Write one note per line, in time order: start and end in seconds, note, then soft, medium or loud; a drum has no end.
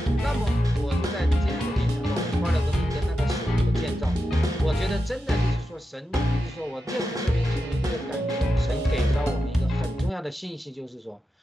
0.06 0.17 C2 medium
0.06 0.20 A#3 medium
0.06 0.14 A#3 medium
0.06 0.20 D#4 medium
0.06 0.17 G4 medium
0.06 0.17 G#4 medium
0.06 muted clean electric guitar stroke soft
0.06 kick medium
0.06 closed hi-hat soft
0.18 0.33 G#1 loud
0.18 0.39 G#4 medium
0.18 0.34 A#4 medium
0.18 0.34 F5 medium
0.18 muted clean electric guitar stroke soft
0.18 open hi-hat medium
0.34 0.45 A1 medium
0.34 0.42 G#3 medium
0.34 muted clean electric guitar stroke soft
0.46 0.71 A#1 loud
0.46 0.64 A#2 medium
0.46 0.64 F3 medium
0.46 0.57 A#3 medium
0.46 0.66 G#4 medium
0.46 0.63 C5 loud
0.46 0.61 D5 loud
0.46 kick loud
0.46 closed hi-hat medium
0.63 muted clean electric guitar stroke soft
0.63 snare soft
0.75 0.92 D4 medium
0.75 0.93 G#4 medium
0.75 muted clean electric guitar stroke soft
0.75 kick medium
0.75 closed hi-hat medium
0.91 1.02 F2 medium
0.91 0.99 C4 medium
0.91 1.02 G#4 medium
0.91 1.03 C5 medium
0.91 1.04 D5 medium
0.91 closed hi-hat soft
1.04 muted clean electric guitar stroke soft
1.04 muted fingered electric bass stroke soft
1.04 snare loud
1.04 closed hi-hat loud
1.19 1.44 D2 medium
1.19 1.34 C4 medium
1.19 1.34 D4 medium
1.19 1.34 G#4 medium
1.19 muted clean electric guitar stroke soft
1.31 1.50 A#2 medium
1.31 1.50 F3 medium
1.31 1.42 G#3 medium
1.31 1.47 G#4 medium
1.31 1.46 C5 medium
1.31 1.45 F5 medium
1.31 kick medium
1.31 closed hi-hat medium
1.46 1.55 G#3 medium
1.46 1.62 C4 medium
1.46 1.60 D4 medium
1.46 1.58 G#4 medium
1.46 1.60 G#4 medium
1.46 1.58 C5 medium
1.46 1.60 F5 medium
1.46 snare soft
1.59 1.70 A#3 medium
1.59 1.67 D4 soft
1.59 1.81 G#4 medium
1.59 1.67 G#4 medium
1.59 1.81 C5 medium
1.59 1.81 D5 medium
1.59 muted fingered electric bass stroke medium
1.59 closed hi-hat medium
1.76 1.87 A#2 loud
1.76 1.90 A#2 medium
1.76 1.90 F3 medium
1.76 muted clean electric guitar stroke soft
1.76 kick loud
1.76 snare soft
1.89 2.06 C4 medium
1.89 2.06 D4 medium
1.89 2.06 G#4 medium
1.89 muted clean electric guitar stroke soft
1.89 closed hi-hat medium
2.04 2.16 G#2 medium
2.04 2.12 D4 medium
2.04 2.15 G#4 medium
2.04 2.16 C5 medium
2.04 2.16 D5 medium
2.04 snare soft
2.16 2.34 A#2 medium
2.16 2.34 F3 medium
2.16 muted clean electric guitar stroke soft
2.16 snare loud
2.16 closed hi-hat loud
2.32 2.44 F2 medium
2.32 2.47 C4 medium
2.32 2.41 C4 medium
2.32 2.44 D4 medium
2.32 2.44 G#4 medium
2.32 muted clean electric guitar stroke medium
2.32 closed hi-hat medium
2.44 2.59 D#1 loud
2.44 2.55 A#3 medium
2.44 2.51 D4 soft
2.44 2.64 G#4 medium
2.44 2.52 G#4 soft
2.44 2.61 C5 medium
2.44 2.59 D5 medium
2.44 open hi-hat medium
2.61 2.72 E1 medium
2.61 muted clean electric guitar stroke soft
2.73 2.98 F1 medium
2.73 2.91 F3 medium
2.73 2.84 F3 medium
2.73 2.93 G#4 medium
2.73 2.89 A#4 medium
2.73 2.88 D#5 medium
2.73 kick loud
2.73 closed hi-hat medium
2.89 muted clean electric guitar stroke soft
2.89 snare soft
3.02 3.19 G4 medium
3.02 3.19 G#4 medium
3.02 muted clean electric guitar stroke soft
3.02 kick medium
3.02 closed hi-hat medium
3.18 3.29 C2 medium
3.18 3.26 G#3 medium
3.18 3.30 G#4 soft
3.18 3.30 A#4 medium
3.18 3.31 F5 medium
3.18 closed hi-hat medium
3.29 muted fingered electric bass stroke soft
3.29 muted clean electric guitar stroke soft
3.29 snare loud
3.29 closed hi-hat loud
3.46 3.71 A#1 loud
3.46 3.60 A#3 medium
3.46 3.60 D#4 medium
3.46 3.60 G4 medium
3.46 3.61 G#4 medium
3.46 3.59 G#4 medium
3.46 3.59 A#4 medium
3.46 3.60 D#5 medium
3.58 3.76 F3 medium
3.58 3.69 F3 loud
3.58 muted clean electric guitar stroke soft
3.58 kick medium
3.58 closed hi-hat medium
3.74 3.83 F3 medium
3.74 3.88 A#3 medium
3.74 3.89 D#4 medium
3.74 3.86 G4 medium
3.74 3.86 G#4 medium
3.74 muted clean electric guitar stroke medium
3.74 snare soft
3.87 3.97 G#3 medium
3.87 3.94 G4 soft
3.87 3.94 G#4 soft
3.87 muted clean electric guitar stroke soft
3.87 muted fingered electric bass stroke medium
3.87 closed hi-hat medium
4.03 4.14 F2 medium
4.03 4.17 F3 medium
4.03 muted clean electric guitar stroke soft
4.03 kick medium
4.03 snare soft
4.15 4.32 A#3 medium
4.15 4.33 D#4 medium
4.15 4.33 G4 medium
4.15 4.33 G#4 medium
4.15 closed hi-hat medium
4.31 4.42 D#2 medium
4.31 4.40 C4 medium
4.31 4.42 G#4 medium
4.31 4.43 A#4 medium
4.31 4.44 D#5 medium
4.31 snare soft
4.43 4.61 F3 medium
4.43 muted clean electric guitar stroke soft
4.43 snare loud
4.43 closed hi-hat loud
4.60 4.70 C2 medium
4.60 4.74 A#3 medium
4.60 4.68 A#3 medium
4.60 4.74 D#4 medium
4.60 4.71 G4 medium
4.60 4.71 G#4 medium
4.60 muted clean electric guitar stroke soft
4.60 kick medium
4.60 closed hi-hat soft
4.72 4.86 G#1 loud
4.72 4.79 G4 soft
4.72 4.91 G#4 medium
4.72 4.79 G#4 soft
4.72 4.87 A#4 medium
4.72 4.87 F5 medium
4.72 muted clean electric guitar stroke soft
4.72 open hi-hat medium
4.88 4.99 A1 medium
4.88 4.96 G#3 medium
4.88 muted clean electric guitar stroke medium
5.28 5.49 A#1 loud
5.28 5.49 D4 medium
5.28 5.49 G#4 loud
5.28 5.50 G#4 loud
5.28 5.49 C5 loud
5.28 5.49 D5 medium
5.28 kick loud
5.28 snare medium
5.28 crash medium
6.13 6.34 A#1 loud
6.13 6.34 C4 loud
6.13 6.34 D4 loud
6.13 6.34 G#4 medium
6.13 6.34 G#4 loud
6.13 6.34 C5 medium
6.13 6.35 D5 loud
6.13 kick loud
6.13 snare loud
6.13 crash medium
6.87 snare medium
6.99 snare loud
7.15 snare medium
7.27 7.52 A#1 medium
7.27 7.45 A#2 medium
7.27 7.45 F3 medium
7.27 8.16 A#4 medium
7.27 muted clean electric guitar stroke soft
7.27 kick loud
7.27 crash medium
7.43 7.55 C#4 medium
7.43 7.56 G#4 medium
7.43 7.57 C5 medium
7.43 snare soft
7.56 7.73 C#4 medium
7.56 7.73 G#4 medium
7.56 muted clean electric guitar stroke soft
7.56 closed hi-hat medium
7.72 7.83 C2 medium
7.72 muted clean electric guitar stroke soft
7.72 kick medium
7.72 closed hi-hat soft
7.84 muted clean electric guitar stroke soft
7.84 snare loud
7.84 closed hi-hat medium
8.00 8.14 C4 medium
8.00 8.15 C#4 medium
8.00 8.15 G#4 medium
8.00 muted clean electric guitar stroke soft
8.12 8.30 A#2 medium
8.12 8.30 F3 medium
8.12 8.72 C#5 medium
8.12 closed hi-hat medium
8.28 8.43 C4 medium
8.28 8.40 C#4 medium
8.28 8.40 G#4 medium
8.28 8.41 G#4 medium
8.28 8.41 C5 medium
8.28 snare soft
8.41 8.66 A#1 loud
8.41 8.62 C#4 medium
8.41 8.48 C#4 soft
8.41 8.48 G#4 soft
8.41 8.63 G#4 medium
8.41 8.63 C5 medium
8.41 kick medium
8.41 closed hi-hat medium
8.57 8.71 A#2 medium
8.57 8.71 F3 medium
8.57 kick medium
8.57 snare soft
8.69 8.87 C4 medium
8.69 8.87 C#4 medium
8.69 8.87 G#4 medium
8.69 9.23 D#5 medium
8.69 muted clean electric guitar stroke soft
8.69 open hi-hat medium
8.85 8.96 G#1 medium
8.85 8.96 C#4 soft
8.85 8.97 G#4 medium
8.85 8.98 C#5 medium
8.85 kick loud
8.85 snare soft
8.97 9.12 C#2 loud
8.97 muted clean electric guitar stroke soft
8.97 snare loud
8.97 closed hi-hat loud
9.13 9.25 C#4 medium
9.13 9.26 G#4 medium
9.13 9.26 C5 medium
9.13 kick medium
9.13 closed hi-hat soft
9.26 9.40 A1 medium
9.26 9.44 C4 medium
9.26 9.44 C#4 medium
9.26 9.44 G#4 medium
9.26 10.10 F5 loud
9.26 muted clean electric guitar stroke soft
9.26 closed hi-hat medium
9.41 muted clean electric guitar stroke medium
9.54 9.79 A#1 medium
9.54 9.73 A#2 medium
9.54 9.73 F3 medium
9.54 muted clean electric guitar stroke soft
9.54 kick loud
9.54 closed hi-hat medium
9.70 9.81 C#4 medium
9.70 9.82 G#4 medium
9.70 9.82 C5 medium
9.82 10.01 C#4 medium
9.82 10.01 G#4 medium
9.82 muted clean electric guitar stroke soft
9.82 closed hi-hat medium
9.98 10.10 C2 medium
9.98 muted clean electric guitar stroke soft
9.98 kick medium
9.98 closed hi-hat soft